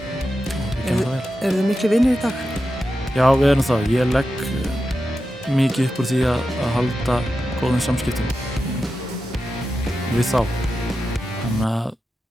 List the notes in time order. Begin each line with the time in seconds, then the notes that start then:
Already playing: C2 C3 G3 C4 D5
0.21 C2 C3 G3 C5, ride
0.46 C2 C3 G3 E5, snare, ride
0.72 D#2 D#3 A#3 D#4 D5, kick, ride
0.98 E5, ride
1.24 E5, ride
1.50 D5, snare, ride
1.77 D#5, ride
2.03 D#2 D#3 A#3 D#4, kick, ride
2.29 E5, ride
2.43 snare
2.56 C2 C3 G3 C4 E5, snare, ride
2.81 A#1 A#2 F3 A#3 G5, kick, ride
3.07 C2 C3 G3 C4, kick, ride
3.34 ride
3.52 F5
3.59 D#2 D#3 A#3 D#4, snare, ride
3.86 C2 C3 G3 C4, kick, ride
4.12 C2 C3 G3 C4, kick, ride
4.16 G4
4.38 C2 C3 G3, ride
4.43 C5
4.64 C2 C3 G3 E5, snare, ride
4.91 D#2 D#3 A#3 D#4 D5, kick, ride
5.17 C5, ride
5.43 E5, ride
5.70 C5, snare, ride
5.95 ride
6.21 D#2 D#3 A#3 D#4 A#4, snare
6.36 snare
6.49 D5, snare
6.61 snare
6.74 C2 C3 G3 C4 C5, high tom
6.87 high tom
7.00 A#1 A#2 F3 A#3, high tom
7.13 mid tom
7.26 C2 C3 G3 C4, mid tom
7.39 mid tom
7.52 mid tom
7.65 mid tom
7.79 D#2 D#3 A#3 D#4, mid tom
7.91 floor tom
8.04 C2 C3 G3 C4, floor tom
8.17 floor tom
8.30 C2 C3 G3 C4, kick, crash
8.56 C2 C3 G3, kick, open hi-hat
8.83 snare, open hi-hat
9.09 open hi-hat
9.35 A#1 A#2 F3 A#3, kick, open hi-hat
9.61 C2 C3 G3, snare, open hi-hat
9.86 F2 F3 C4 F4, snare, open hi-hat
10.12 C2 C3 G3 C4, open hi-hat
10.38 A#1 A#2 F3 A#3, kick, open hi-hat
10.64 kick, open hi-hat
10.90 snare, open hi-hat
11.15 G2 G3 D4 G4, kick, open hi-hat
11.41 C2 C3 G3, open hi-hat